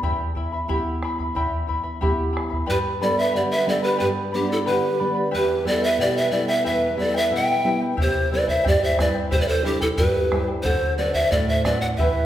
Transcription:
0.03 nylon-string guitar E2, charango E4 G4 E5 G5 B5, bombo low
0.35 charango E4 E5 G5 B5, bombo low
0.52 charango E4 E5 B5
0.68 nylon-string guitar B3 E4 G4, charango E4 G4 E5 G5 B5, bombo low
1.03 charango E4 E5 G5 B5, bombo rim
1.19 charango E4 E5 B5, bombo low
1.35 nylon-string guitar E2, charango E4 G4 E5 G5 B5, bombo low
1.67 charango E4 E5 G5 B5, bombo low
1.83 charango E4 E5 B5
2.01 nylon-string guitar B3 E4 G4, charango E4 G4 E5 G5 B5, bombo low
2.32 charango E4 E5 G5 B5
2.37 bombo rim
2.49 charango E4 E5 B5
2.53 bombo low
2.66 nylon-string guitar G2, charango G4 B4 D5 G5 B5, pan flute B4
2.71 pan flute G4
3.01 nylon-string guitar G3 B3 D4, pan flute A4 D5, charango B4 D5 G5 B5
3.17 charango B4 D5 B5, pan flute B4 E5
3.32 nylon-string guitar D3, charango G4 B4 D5 G5 B5, pan flute G4 D5
3.52 pan flute B4 E5
3.65 nylon-string guitar G3 B3 D4, charango B4 D5 G5 B5, pan flute D5
3.69 pan flute A4
3.82 pan flute G4 B4, charango B4 D5 B5
3.97 nylon-string guitar G2, charango G4 B4 D5 G5 B5, pan flute B4
4.01 pan flute G4
4.31 nylon-string guitar G3 B3 D4, pan flute G4, charango B4 D5 G5 B5
4.36 pan flute D4
4.48 pan flute A4, charango B4 D5 B5
4.53 pan flute E4
4.65 nylon-string guitar D3, charango G4 B4 D5 G5 B5, pan flute B4
4.71 pan flute G4
4.99 nylon-string guitar G3 B3 D4, charango B4 D5 G5 B5
5.15 charango B4 D5 B5
5.31 nylon-string guitar E2, charango E4 G4 B4 E5 G5, pan flute B4
5.37 pan flute G4
5.65 nylon-string guitar G3 B3 E4, charango E4 B4 E5 G5, pan flute D5
5.70 pan flute A4
5.80 charango E4 B4 G5, pan flute E5
5.86 pan flute B4
5.98 nylon-string guitar B2, charango E4 G4 B4 E5 G5, pan flute D5
6.04 pan flute G4
6.17 pan flute B4 E5
6.31 nylon-string guitar G3 B3 E4, charango E4 B4 E5 G5, pan flute D5
6.37 pan flute A4
6.48 charango E4 B4 G5, pan flute E5
6.52 pan flute B4
6.64 nylon-string guitar E2, charango E4 G4 B4 E5 G5, pan flute E5
6.69 pan flute B4
6.97 nylon-string guitar G3 B3 E4, charango E4 B4 E5 G5, pan flute D5
7.02 pan flute A4
7.14 charango E4 B4 G5, pan flute E5
7.19 pan flute B4
7.31 nylon-string guitar B2, charango E4 G4 B4 E5 G5
7.35 pan flute E5 G5
7.65 nylon-string guitar G3 B3 E4, charango E4 B4 E5 G5
7.81 charango E4 B4 G5
7.97 nylon-string guitar C3, charango E4 G4 C5 E5 G5, bombo low
8.01 pan flute G4 C5
8.31 nylon-string guitar G3 C4 E4, charango E4 C5 E5 G5, pan flute B4 D5
8.47 charango E4 C5 G5, pan flute C5 E5, bombo low
8.63 nylon-string guitar G2, charango E4 G4 C5 E5 G5, pan flute G4, bombo low
8.68 pan flute D5
8.81 pan flute C5 E5
8.97 nylon-string guitar G3 C4 E4, charango E4 C5 E5 G5, pan flute B4 D5, bombo rim, bombo low
9.14 charango E4 C5 G5
9.31 nylon-string guitar C3, charango E4 G4 C5 E5 G5, pan flute G4 C5, bombo low
9.37 pan flute B4 D5
9.47 pan flute A4 C5
9.64 nylon-string guitar G3 C4 E4, pan flute D4 G4, charango E4 C5 E5 G5
9.81 pan flute E4 A4, charango E4 C5 G5, bombo low
9.97 nylon-string guitar G2, charango E4 G4 E5 G5, pan flute G4 B4, bombo low
10.31 nylon-string guitar G3 C4 E4, charango E4 C5 E5 G5, bombo rim, bombo low
10.48 charango E4 C5 G5
10.63 nylon-string guitar D3, charango F#4 A4 C5 D5 F#5, pan flute A4 C5, bombo low
10.98 nylon-string guitar C4 D4 F#4, charango F#4 C5 D5 F#5, pan flute B4 D5
11.14 charango F#4 D5 F#5, pan flute C5 E5, bombo low
11.31 nylon-string guitar A2, charango F#4 A4 C5 D5 F#5, pan flute A4 D5, bombo low
11.49 pan flute C5 E5
11.64 nylon-string guitar C4 D4 F#4, charango F#4 C5 D5 F#5, pan flute B4 D5, bombo rim, bombo low
11.80 charango F#4 D5 F#5, pan flute D5 F#5
11.97 nylon-string guitar E3, charango E4 G4 B4 E5 G5, pan flute B4 E5, bombo low

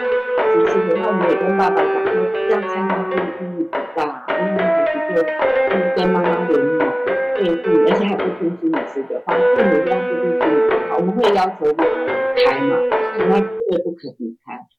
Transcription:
0.00 ney B4
0.04 oud A3
0.12 oud B3
0.38 oud A3, ney A4, darbuka tek, frame drum
0.65 oud A3, ney A4, darbuka dum, frame drum
0.79 darbuka ka
0.95 oud F#3, ney F#4
1.21 oud G3, ney G4, darbuka tek, frame drum
1.49 darbuka ka
1.77 oud G3, darbuka tek, frame drum
2.05 oud A3, ney A4, darbuka dum, frame drum
2.33 oud G3, ney G4, darbuka ka
2.62 oud F#3, ney F#4
2.90 darbuka tek, frame drum
3.11 oud C4
3.17 frame drum, darbuka dum
3.32 darbuka ka
3.73 darbuka tek, frame drum
4.01 darbuka ka
4.28 oud D#4, ney D#5, darbuka tek, frame drum
4.56 oud E4, ney E5, darbuka dum, frame drum
4.84 oud D#4, ney D#5, darbuka ka
5.28 oud D#4
5.39 oud C4, ney C5, darbuka tek, frame drum
5.49 oud B3
5.55 oud C4
5.67 oud C4, ney C5, darbuka dum, frame drum
5.82 darbuka ka
5.98 oud A3, ney A4
6.18 ney C5
6.24 oud B3, ney B4, darbuka tek, frame drum
6.52 darbuka ka
6.80 darbuka tek, frame drum
7.06 oud C4, ney C5, darbuka dum, frame drum
7.29 ney C5
7.35 oud B3, ney B4, darbuka ka
7.63 oud A3, ney A4
7.90 ney B4, darbuka tek, frame drum
8.00 ney A4
8.08 ney G4
8.17 ney A4, darbuka dum, frame drum
8.47 darbuka ka
8.74 darbuka tek, frame drum
9.02 darbuka ka
9.29 oud B3, ney B4, darbuka tek, frame drum
9.56 oud C4, ney C5, darbuka dum, frame drum
9.77 ney C5
9.85 oud B3, ney B4, darbuka ka
10.41 oud A3, ney A4, darbuka tek, frame drum
10.68 oud A3, ney A4, darbuka dum, frame drum
10.84 darbuka ka
11.24 darbuka tek, frame drum
11.52 darbuka ka
11.79 oud B3, ney B4, darbuka tek, frame drum
11.87 ney A4
11.94 ney B4
12.07 oud C4, ney C5, darbuka dum, frame drum
12.35 oud B3, ney B4, darbuka ka
12.44 oud C4
12.50 oud B3
12.90 oud A3, ney A4, darbuka tek, frame drum
13.18 oud A3, ney A4, darbuka dum, frame drum
13.35 darbuka ka

